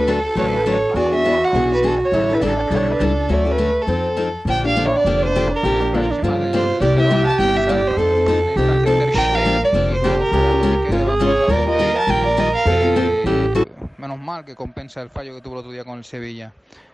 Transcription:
Already playing: D2 A4 B4
0.07 D3 F#3 A3 D4 F#4 A4 B4
0.36 A1 D3 F#3 A3 D4 F#4 B4 C#5
0.56 B4
0.66 D3 F#3 A3 D4 F#4 B4 C#5
0.94 E2 E3 B3 D4 F#4 G#4 D5
1.12 B3 D4 G#4 E5
1.25 E3 B3 D4 G#4
1.44 F#5
1.53 B1 E3 B3 D4 G#4
1.74 B4
1.83 E3 B3 D4 G#4
1.87 A4
2.04 C#5
2.12 A1 D3 G3 D4 E4 A4
2.30 D4 E4 A4
2.34 B4
2.41 A1 D3 G3 D4 E4 A4
2.46 A4
2.70 B1 D3 G3 D4 E4 A4
2.75 C#5
2.92 B4
3.00 C#2 D3 G3 D4 E4 A4
3.04 A4
3.29 D2 D3 F#3 A3 C#4 F#4
3.33 D5
3.45 A3 C#4 F#4
3.51 B4
3.58 D3 F#3 A3 C#4 F#4
3.82 A4
3.87 F2 F3 C4 D#4 A4
4.17 F3 C4 D#4 A4
4.45 A#1 D3 F3 A#3 D4 G4
4.50 G5
4.64 A#3 D4 G4 F5
4.76 D3 F3 A#3 D4 G4
4.87 C#5
4.96 D5
5.05 F1 D3 F3 A#3 D4 G4
5.24 C5
5.35 D3 F3 A#3 D4 G4
5.55 A#4
5.63 A#1 D3 F3 A#3 D4 G4
5.80 A#3 D4 G4
5.94 D3 F3 A#3 D4 F4 G4
6.11 D4
6.22 G2 D3 F3 A#3 D4 F4 G4
6.53 D3 F3 A#3 D4 G4 C5
6.81 C2 C3 G3 A#3 E4 G4 D5
6.98 A#3 E4 G4 E5
7.11 C3 G3 A#3 E4 G4
7.27 A5
7.39 G1 C3 G3 A#3 E4 G4 G5
7.57 E5
7.69 C3 G3 A#3 E4 G4 D5
7.87 C5
7.97 F2 F3 C4 D#4 A4
8.15 C4 D#4 A4
8.28 F3 C4 D#4 A4
8.56 C2 F3 C4 D#4 G4 A4
8.86 F3 C4 D#4 A4
9.14 A#1 D3 F3 A#3 D4 G4 A#4 G5
9.32 A#3 D4 G4 F5
9.45 D3 F3 A#3 D4 G4
9.64 D5
9.73 F1 D3 F3 A#3 D4 G4
9.93 C5
10.04 D3 F3 A#3 D4 G4
10.22 A#4
10.31 C#2 C#3 G#3 C#4 F4 G4 G#4
10.51 C#4 F4 G#4
10.63 C#3 G#3 C#4 F4 G#4
10.89 G#1 C#3 G#3 C#4 F4 G#4
11.08 G#4
11.20 C#3 G#3 C#4 F4 G#4 C#5
11.48 D#2 D#3 G3 A#3 F4 G4 A#4
11.52 D5
11.66 A#3 F4 G4 D#5
11.79 D#3 G3 A#3 F4 G4
11.98 A5
12.07 A#1 D#3 G3 A#3 F4 G4 G5
12.26 D5
12.37 D#3 G3 A#3 F4 G4 D#5
12.55 F5
12.66 F2 F3 C4 F4 A4
12.83 C4 F4 A4
12.96 F3 C4 F4 A4
13.24 A1 E3 G3 C#4 E4 G4 A4
13.55 E3 G3 C#4 E4 F#4 A4

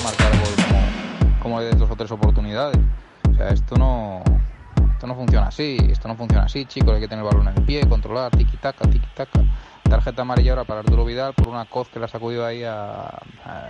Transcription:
0.00 snare, ride
0.06 snare, closed hi-hat, ride, shaker
0.13 snare, ride
0.19 kick, snare, clap, ride, shaker
0.33 snare, closed hi-hat, mid tom, ride, shaker
0.45 snare, open hi-hat, ride
0.58 snare, closed hi-hat, shaker
0.70 kick
1.21 kick
1.72 kick
2.23 kick
2.74 kick
3.25 kick
3.50 kick
3.76 kick
4.26 kick
4.77 kick
5.28 kick
5.79 kick
6.30 kick
6.81 kick
7.31 kick
7.57 kick
7.82 kick
8.33 kick
8.84 kick
9.35 kick
9.86 kick
10.37 kick
10.87 kick
11.38 kick

